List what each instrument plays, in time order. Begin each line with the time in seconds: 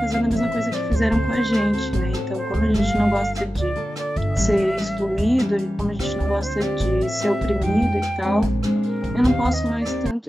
Already playing: upright bass D2, nylon-string guitar D3, flute F5
0.10 nylon-string guitar F3 C4 E4, flute F5, cross-stick, closed hi-hat
0.31 upright bass A1, nylon-string guitar A2, kick, closed hi-hat
0.35 flute E5
0.52 closed hi-hat
0.71 nylon-string guitar F3 C4 E4, flute D5, cross-stick, closed hi-hat
0.91 upright bass D2, kick, closed hi-hat
0.95 flute C5
1.12 upright bass D2, nylon-string guitar D3 C4 F#4 A4, kick, closed hi-hat
1.33 upright bass D2, closed hi-hat
1.53 cross-stick, closed hi-hat
1.73 nylon-string guitar C4 F#4 A4, closed hi-hat
1.93 upright bass A1, nylon-string guitar A2, kick, closed hi-hat
2.13 nylon-string guitar C4 F#4 A4, cross-stick, closed hi-hat
2.34 flute C5, closed hi-hat
2.54 upright bass D2, kick, closed hi-hat
2.74 upright bass G1, nylon-string guitar G3 A#3 F4 A4, flute F5, kick, cross-stick, closed hi-hat
2.95 upright bass G1, closed hi-hat
3.14 nylon-string guitar A#3 F4 A4, closed hi-hat
3.35 flute F5, cross-stick, closed hi-hat
3.55 upright bass D2, nylon-string guitar D3, flute D5, kick, closed hi-hat
3.75 nylon-string guitar A#3 F4 A4, closed hi-hat
3.96 flute D5, cross-stick, closed hi-hat
4.16 upright bass G1, flute E5, kick, closed hi-hat
4.37 upright bass A1, nylon-string guitar A2 G3 A#3 C#4, kick, closed hi-hat
4.57 upright bass A1, closed hi-hat
4.77 nylon-string guitar G3 A#3 C#4, cross-stick, closed hi-hat
4.98 closed hi-hat
5.18 upright bass E2, nylon-string guitar E3, kick, closed hi-hat
5.38 nylon-string guitar G3 A#3 C#4, cross-stick, closed hi-hat
5.58 closed hi-hat
5.79 upright bass A1, kick, closed hi-hat
5.99 upright bass D2, nylon-string guitar D3 C4 F4 G4, flute D5, kick, cross-stick, closed hi-hat
6.20 upright bass D2, closed hi-hat
6.40 flute C5, closed hi-hat
6.60 nylon-string guitar C4 F4 G4, flute D5, cross-stick, closed hi-hat
6.80 upright bass A1, nylon-string guitar A2, kick, closed hi-hat
7.01 flute E5, closed hi-hat
7.20 nylon-string guitar C4 F4 G4, cross-stick, closed hi-hat
7.41 upright bass C2, kick, closed hi-hat
7.61 upright bass F2, nylon-string guitar F3 G#3 D#4 G4, flute G5, kick, closed hi-hat
7.82 upright bass F2, closed hi-hat
8.02 cross-stick, closed hi-hat
8.22 nylon-string guitar G#3 C4 D4, closed hi-hat
8.42 upright bass A#1, nylon-string guitar A#2, kick, closed hi-hat
8.63 nylon-string guitar G#3 C4 D4, cross-stick, closed hi-hat
8.83 flute A#4, closed hi-hat
9.04 upright bass A#1, kick, closed hi-hat
9.24 upright bass D#2, nylon-string guitar D#3 A#3 C4 G4, flute F5, kick, cross-stick, closed hi-hat
9.45 upright bass D#2, closed hi-hat
9.54 flute D#5
9.65 closed hi-hat
9.80 flute D5
9.85 nylon-string guitar A#3 C4 G4, cross-stick, closed hi-hat
10.06 upright bass A#1, nylon-string guitar A#2, flute C5, kick, closed hi-hat